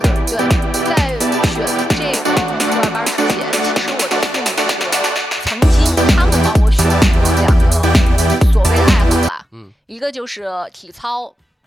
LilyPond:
<<
  \new Staff \with { instrumentName = "Supersaw synth" } { \time 4/4 \key e \minor \tempo 4 = 129 <b e' g' d'' g''>16 r8 <b e' g' d'' g''>8. <b e' g' d'' g''>16 r8. <b e' g' d'' a''>8. <b e' g' d'' g''>8 r16 | <a d' fis' d'' fis''>16 r8 <a d' fis' d'' fis''>8. <a d' fis' d'' fis''>16 r16 <a d' fis' d'' fis''>16 r8 <a d' fis' d'' fis''>8. <a d' fis' d'' fis''>16 r16 | <fis' d'' fis''>16 r8 <a d' fis' d'' fis''>16 <a d' fis' d'' fis''>16 r8 <a d' fis' d'' fis''>16 <a d' fis' d'' fis''>16 r16 <a d' fis' d'' fis''>16 r4 r16 | <b e' g' d'' g''>16 r8 <b e' g' d'' g''>8. <b e' g' d'' g''>16 r8. <b e' g' d'' a''>8. <b e' g' d'' g''>8 r16 |
<b e' g' d'' g''>16 r8 <b e' g' d'' g''>8. <b e' g' d'' g''>16 r8. <b e' g' d'' a''>8. <b e' g' d'' g''>8 r16 | }
  \new Staff \with { instrumentName = "Detuned saw bass" } { \clef bass \time 4/4 \key e \minor e,8. e,8. e,16 r8. e,8. e,8. | d,8. d,8. d,8 d,8. d,8. d,8 | d,8. d,16 d,8. d,16 d,8 d,8 r4 | e,8. e,8. e,16 r8. e,8. e,8. |
e,8. e,8. e,16 r8. e,8. e,8. | }
  \new DrumStaff \with { instrumentName = "Drums" } \drummode { \time 4/4 <hh bd sn tamb>16 hh16 <hho tamb>16 <hh tamb>16 <hh bd sn tamb>16 hh16 <hho tamb>16 <hh tamb>16 <hh bd sn tamb>16 hh16 <hho tamb>16 <hh tamb>16 <hh bd sn tamb>16 hh16 <hho tamb>16 <hh tamb>16 | <hh bd sn tamb>16 hh16 <hho sn tamb>16 <hh tamb>16 <hh bd sn tamb>16 hh16 <hho sn tamb>16 <hh tamb>16 <hh bd sn tamb>16 hh16 <hho sn tamb>16 <hh tamb>16 <hh bd sn tamb>16 hh16 <hho sn tamb>16 <hh tamb>16 | <hh bd sn tamb>16 <hh sn>16 <hho sn tamb>16 <hh sn tamb>16 <hh bd sn tamb>16 <hh sn>16 <hho sn tamb>16 <hh sn tamb>16 <hh bd sn tamb>16 <hh sn>16 <hho sn tamb>16 <hh sn tamb>16 \tuplet 3/2 { sn8 sn8 sn8 } | <cymc hh bd tamb>16 hh16 <hho tamb>16 <hh tamb>16 <hh bd sn tamb>16 hh16 <hho tamb>16 <hh tamb>16 <hh bd tamb>16 hh16 <hho tamb>16 <hh tamb>16 <hh bd sn tamb>16 hh16 <hho tamb>16 <hh tamb>16 |
<hh bd tamb>16 hh16 <hho tamb>16 <hh tamb>16 <hh bd sn tamb>16 hh16 <hho tamb>16 <hh tamb>16 <hh bd tamb>16 hh16 <hho tamb>16 <hh tamb>16 <hh bd sn tamb>16 hh16 <hho tamb>16 <hh tamb>16 | }
>>